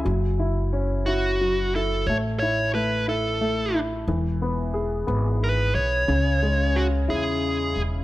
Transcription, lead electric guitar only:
\new Staff \with { instrumentName = "Lead electric guitar" } { \time 6/8 \key e \major \tempo 4. = 60 r4. fis'4 a'8 | cis''8 cis''8 b'8 a'4 r8 | r2 b'8 cis''8~ | cis''4 fis'8 gis'4 r8 | }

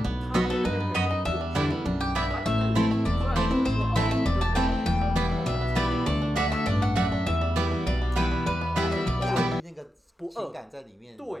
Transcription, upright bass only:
\new Staff \with { instrumentName = "Upright bass" } { \clef bass \time 4/4 \key e \minor \tempo 4 = 200 b,,2 fis,2 | e,2 b,,2 | a,,2 e,,2 | a,,2 e,,2 |
e,,2 b,,2 | d,2 a,,2 | e,2 b,,2 | e,2 b,,2 | }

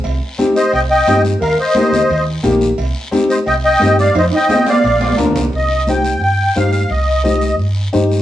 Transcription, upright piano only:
\new Staff \with { instrumentName = "Upright piano" } { \time 4/4 \key c \minor \tempo 4 = 175 << { r1 | r1 | r1 | r1 |
r1 | r2. ees''4 | } \\ { r4 <c' ees' g'>8 r4. <c' ees' g'>8 r8 | r4 <bes ees' g'>8 r4. <bes ees' g'>8 r8 | r4 <c' ees' g'>8 r4. <c' ees' g'>8 r8 | r4 <c' f' aes'>8 r4. <d' f' bes'>8 r8 |
r4 <ees' g' c''>8 r4. <ees' g' c''>8 r8 | r4 <ees' g' c''>8 r4. <ees' g' c''>8 r8 | } >> }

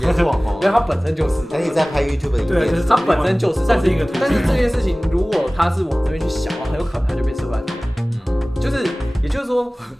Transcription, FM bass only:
\new Staff \with { instrumentName = "FM bass" } { \clef bass \time 4/4 \key bes \dorian \tempo 4 = 102 f,,8 f,,8 r16 f,,16 f,8 f,,8 r8. a,,16 c,16 ces,16 | bes,,8 bes,,8 r16 bes,,16 bes,8 r16 bes,,16 bes,8 r16 bes,,16 g,,16 ges,,16 | f,,8 f,,8 r16 f,,16 f,8 r16 f,,16 a,,16 aes,,16 r16 a,,16 f,,16 ces,16 | bes,,8 bes,,8 r16 bes,,16 bes,8 r16 bes,,16 bes,8 r16 bes,,16 g,,16 ges,,16 | }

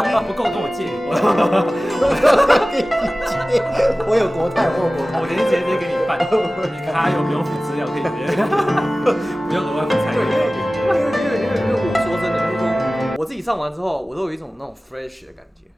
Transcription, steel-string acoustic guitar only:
\new Staff \with { instrumentName = "Steel-string acoustic guitar" } { \time 4/4 \key a \minor \tempo 4 = 73 b8 f'8 b'8 f'8 a'16 b'16 d'8 f'8 b'8 | c8 e'8 a'8 e'8 a'8 c'8 e'8 a'8 | d8 f'8 a'8 f'8 a'8 d'8 f'8 a'8 | a,16 e'16 c'16 e'16 a16 a'16 e'16 c'16 a,16 e'16 c'16 e'16 a16 a'16 e'16 c'16 | }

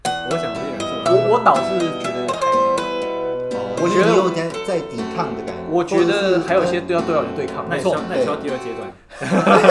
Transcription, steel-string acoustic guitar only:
\new Staff \with { instrumentName = "Steel-string acoustic guitar" } { \time 9/8 \key e \minor \tempo 4. = 40 e,8 <g b e'>8 b,8 <g b e'>8 e,8 <g b e'>8 b,8 <g b e'>8 <g b e'>8 | fis,8 <a c' fis'>8 fis,8 <a c' fis'>8 fis,8 <a c' fis'>8 fis,8 <a c' fis'>8 <a c' fis'>8 | }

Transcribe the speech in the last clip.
我会想我这些感受，然后我我倒是觉得还没有，哦，我觉得你有在在抵抗的感觉，我觉得还有一些对要对我的对抗，没错那你需要，那你需要第二阶段，